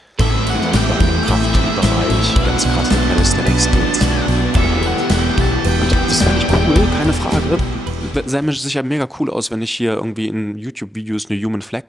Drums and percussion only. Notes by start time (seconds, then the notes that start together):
0.19 kick, crash
0.46 tambourine, crash
0.61 snare
0.73 snare, tambourine, crash
1.00 kick, tambourine, crash
1.28 crash
1.43 tambourine
1.55 kick, crash
1.70 tambourine
1.82 snare, tambourine, crash
2.10 tambourine, crash
2.36 kick, crash
2.63 tambourine, crash
2.77 snare
2.90 snare, tambourine, crash
3.18 kick, tambourine, crash
3.46 crash
3.60 tambourine
3.73 kick, crash
3.89 tambourine
4.01 snare, tambourine, crash
4.28 tambourine, crash
4.54 kick, crash
4.83 tambourine, crash
4.97 snare
5.09 snare, tambourine, crash
5.38 kick, tambourine, crash
5.64 crash
5.81 tambourine
5.93 kick, crash
6.09 tambourine
6.20 snare, tambourine, crash
6.48 tambourine, crash
6.76 kick, tambourine, crash
6.90 tambourine
7.02 tambourine, crash
7.16 snare, tambourine
7.31 snare, tambourine, crash
7.59 kick, tambourine, crash
7.86 tambourine, crash
8.01 tambourine
8.14 kick, crash
8.41 snare, tambourine, crash
8.70 tambourine, crash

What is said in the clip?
äh, beim Kraftbereich ganz krasse Calisthenics Skills mir aneigne. Und das fände ich cool, keine Frage. Sähe mir sicher mega cool aus, wenn ich hier irgendwie in YouTube-Videos eine Human Flag